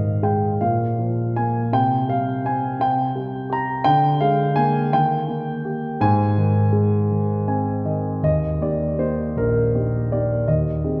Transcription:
grand piano
Already playing: G#2 D#3 D#5 F5
0.23 G#3 G5
0.61 A#2 F5
0.99 F3
1.36 A#3 G#5
1.73 C3 G5
2.09 G3 F5
2.45 C4 G#5
2.80 C3 G5
3.15 G3
3.50 G4 A#5
3.84 D3 G5
4.21 G#3 F5
4.56 A#3 G#5
4.93 D#3 G5
5.28 A#3
5.65 G4
6.01 G#2 G#5
6.38 D#3
6.73 G#3
7.11 D#3
7.48 C4 G#5
7.85 D#3 D#5
8.23 D#2 D#5
8.61 A#3 D#4 G4 D5
8.98 A#3 D#4 G4 C5
9.36 A#1 A#4
9.74 A#3 D#4 G4
10.12 A#3 D#4 G4 D5
10.48 D#2 D#5
10.84 C4 D#4 G#4

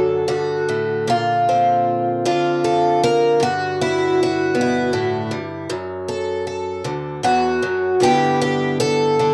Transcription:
twelve-string acoustic guitar
Already playing: F#2 D3 F#4 A4
0.28 G2 F#4
0.69 A2
1.07 A#2 F4
1.49 C4
2.26 D3 F4
2.64 A4
3.04 A#4
3.40 G2 F#4
3.81 E4
4.23 F#4
4.55 B2
4.61 E4
4.93 A2
5.31 G2
5.70 F#2
6.08 A4
6.47 A4
6.84 D2
7.23 E2 F#4
7.63 F#2
8.00 G2 D3 B3 E4 G4
8.41 G4
8.80 A4
9.19 D3

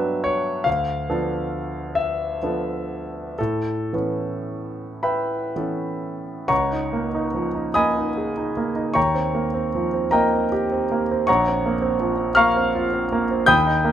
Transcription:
grand piano
Already playing: G2 F#3 B3 D4 B4 E5 G5
0.24 C#5
0.64 D2 F5
1.10 F3 B3 D4 A4
1.95 E5
2.42 F3 B3 D4 A4
3.38 A2 A4
3.93 E3 B3 C#4 A4
5.03 B4 E5 G5 B5
5.56 E3 B3 C#4 A4
6.48 C#2 C#5 F#5 A#5 C#6
6.72 D#4
6.93 A#3
7.15 D#4
7.34 F3
7.55 D#4
7.74 A#3 D#5 G#5 B5 D#6
7.98 D#4
8.18 G#4
8.37 D#4
8.57 A#3
8.76 D#4
8.94 D#2 C#5 G5 A#5 C#6
9.14 C4
9.34 A#3
9.54 C4
9.75 F3
9.93 C4
10.11 A#3 A#4 D#5 G5 A#5
10.32 C4
10.52 G4
10.72 C4
10.92 A#3
11.11 C4
11.27 A#1 C#5 F#5 A#5 C#6
11.47 C4
11.66 A#3
11.82 C4
12.00 F3
12.18 C4
12.35 A#3 F5 A#5 C#6 F6
12.56 C4
12.75 F4
12.94 C4
13.12 A#3
13.31 C4
13.46 D#2 G5 B5 D#6 G6
13.67 D#4
13.85 A#3

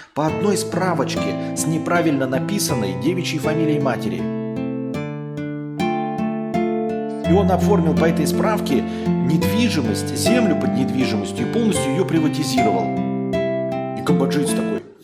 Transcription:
nylon-string guitar
0.28 A2 A4
0.73 E3
1.16 C4 E4 D5
1.58 C4
1.95 C4 E4 C5
2.34 E3
2.69 C3 B4
3.06 C4
3.43 A3 E4 A4
3.81 A3
4.18 A3 E4
4.56 C4
4.94 D3 D5
5.37 D4
5.80 A3 F4 G5
6.18 A3
6.54 A3 F4 F5
6.89 D4
7.24 F2 E5
7.61 F3
7.97 A3 F4 D5
8.33 A3
8.69 A3 F4
9.06 F3
9.42 G2 B4
9.85 D3
10.26 G3 F4 E5
10.64 G3
11.01 G3 F4 D5
11.38 D3
11.75 C3 C5
12.16 C4
12.57 G3 E4 F5
12.97 G3
13.33 G3 E4 E5
13.72 C4
14.08 F3 A4
14.48 A3 E4

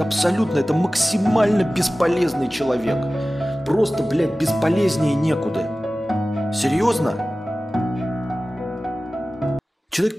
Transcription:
felt piano
Already playing: G#2 E5 F#5
0.18 F#5
0.47 B4
0.72 F#5
1.00 E5
1.25 B1 F#5
1.52 E5
1.80 F#5
2.08 B4
2.34 F#5
2.60 E5
2.87 C#2 E5
3.14 C#5
3.40 E5
3.67 G#4
3.94 E5
4.19 C#5
4.47 A2 E5
4.73 C#5
5.00 E5
5.29 B4
5.55 E5
5.84 C#5
6.09 G#2 F#5
6.36 E5
6.64 F#5
6.92 B4
7.19 F#5
7.46 E5
7.74 B1 F#5
8.01 E5
8.30 F#5
8.57 B4
8.84 F#5
9.13 E5
9.42 C#2 E5

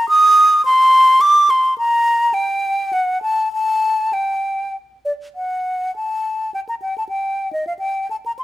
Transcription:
flute
0.09 D#6
0.65 C6
1.21 D6
1.50 C6
1.78 A#5
2.34 G5
2.93 F#5
3.22 A5
3.53 A5
4.13 G5
5.05 D5
5.35 F#5
5.96 A5
6.54 G5
6.69 A#5
6.82 G5
6.98 A5
7.09 G5
7.53 D#5
7.67 F5
7.79 G5
8.11 A5
8.26 A#5
8.39 C6

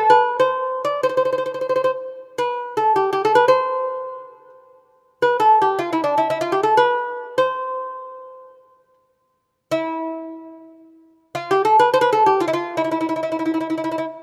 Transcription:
lute
Already playing: A4
0.10 B4
0.40 C5
0.85 D5
1.03 C5
1.09 C5
1.17 C5
1.25 C5
1.32 C5
1.38 C5
1.46 C5
1.54 C5
1.61 C5
1.69 C5
1.76 C5
1.84 C5
2.38 B4
2.77 A4
2.96 G4
3.13 G4
3.25 A4
3.35 B4
3.48 C5
5.22 B4
5.40 A4
5.62 G4
5.79 F4
5.93 E4
6.04 D4
6.18 E4
6.30 E4
6.41 F4
6.52 G4
6.63 A4
6.77 B4
7.38 C5
9.71 E4
11.35 F4
11.51 G4
11.65 A4
11.79 B4
11.94 C5
12.01 B4
12.13 A4
12.26 G4
12.40 F4
12.48 E4
12.53 F4
12.77 E4
12.84 E4
12.91 E4
13.01 E4
13.09 E4
13.16 E4
13.23 E4
13.32 E4
13.39 E4
13.46 E4
13.54 E4
13.61 E4
13.70 E4
13.78 E4
13.84 E4
13.92 E4
13.98 E4

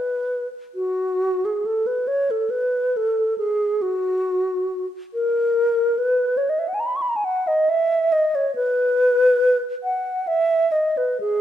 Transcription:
alto flute
Already playing: B4
0.75 F#4
1.45 G#4
1.66 A4
1.87 B4
2.08 C#5
2.31 A4
2.50 B4
2.97 A4
3.38 G#4
3.82 F#4
5.14 A#4
5.98 B4
6.37 C#5
6.49 D#5
6.59 E5
6.68 F#5
6.74 G#5
6.80 A#5
6.86 B5
6.96 C#6
7.02 B5
7.09 A#5
7.16 G#5
7.25 F#5
7.47 D#5
7.69 E5
8.12 D#5
8.35 C#5
8.55 B4
9.84 F#5
10.27 E5
10.72 D#5
10.97 B4
11.20 G#4

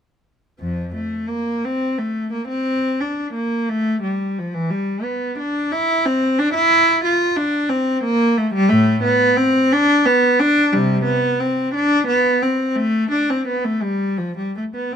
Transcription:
cello
0.60 F2 F3
0.95 A3
1.29 A#3
1.64 C4
1.98 A3
2.33 A#3
2.48 C4
3.00 D4
3.34 A#3
3.70 A3
4.03 G3
4.39 F3
4.54 E3
4.71 G3
5.04 B3
5.39 D4
5.72 E4
6.06 C4
6.39 D4
6.55 E4
7.05 F4
7.37 D4
7.70 C4
8.04 A#3
8.38 A3
8.54 G3
8.69 A2 A3
9.03 B3
9.37 C4
9.72 D4
10.06 B3
10.39 D4
10.73 C3 G3
11.05 B3
11.40 C4
11.75 D4
12.08 B3
12.43 C4
12.76 A3
13.11 D4
13.30 C4
13.48 B3
13.65 A3
13.83 G3
14.18 F3
14.38 G3
14.57 A3
14.75 B3
14.92 C3 C4

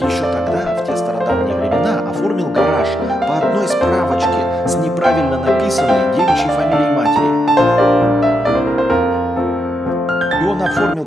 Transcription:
grand piano
0.02 F2 F4 A4 C5
0.23 D5
0.47 F3 A3 F4 E5
0.57 F5
0.66 E5
0.77 C5
0.88 F3 A3 F4 D5
1.20 C5
1.29 F2 A#4
1.41 C5
1.50 D5
1.61 E5
1.71 F3 A#3 D4 A#4 D5 F5
2.15 F3 A#3 D4
2.56 E2 G4 A#4 D5
2.79 E5
2.99 G3 A#3 C4
3.10 G5
3.22 F5
3.41 G3 A#3 C4 A#4 C5 E5
3.70 D5
3.81 F2 F4 A4 C5
4.11 F5
4.22 F3 A3 C4 C5 F5 A5
4.65 F3 A3 C4
5.04 E2 C5 E5 G5
5.47 G3 C4 G4 C5 E5
5.78 F5
5.88 G3 C4 C5 E5 G5
6.19 A5
6.28 D2 G5
6.39 F5
6.49 D5
6.60 E5
6.72 D3 A3 D4 A4 D5 F5
7.05 A5
7.16 D3 A3 D4 A#5
7.48 A5
7.57 A#1 F3 A#3 D4 F4 C5
7.78 G4 A#4 D5
8.01 A#1 G3 A#3 D4
8.22 E5
8.45 C2 G3 A#3 E4 D5
8.55 C5
8.67 A#4
8.78 C5
8.90 F2 F4 A#4
9.36 F3 A3 C4 F4 A4
9.86 F3 A3 C4
10.09 F6
10.21 G6
10.31 D2 A5 A6
10.66 G6
10.77 F3 A3 D4 F5 F6

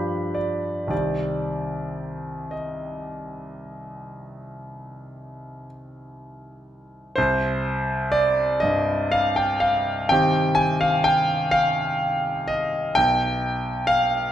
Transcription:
grand piano
Already playing: G2 F3 D4 G4 B5
0.34 D5
0.87 C2 D#3 C4 G4 D5
2.51 D#5
7.16 C2 C5
8.12 D5
8.60 G2 D#5
9.12 F5
9.36 G5
9.60 F5
10.09 D#3 C4 G4 G5
10.55 G#5
10.81 F5
11.04 G5
11.51 F5
12.48 D#5
12.95 B1 G5
13.87 F5

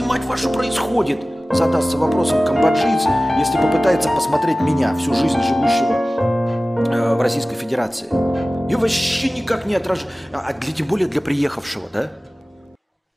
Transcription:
grand piano
Already playing: C2 F5
0.42 A3 C4 F4
1.50 F2 C5
2.05 A3 D#4 F4
2.30 D#5
2.56 A3 D#4 F4 F5
2.81 G5
3.06 C2 A5
3.30 G5
3.55 A3 D#4 F4 F5
4.07 A#5
4.32 A5
4.60 F2
5.10 A#3 C#4 F4
5.34 G5
5.63 A#3 C#4 F4 F5
5.90 C#5
6.18 A#2 C5
6.76 A#3 C#4 F4 A#4
8.11 F1 C2 F3 A3 C4 F4

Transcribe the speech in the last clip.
мать ваша, происходит? Задастся вопросом камбоджиец, если попытается посмотреть меня, всю жизнь живущего э, в Российской Федерации. Я вообще никак не отражаю. А, для, тем более для приехавшего, да?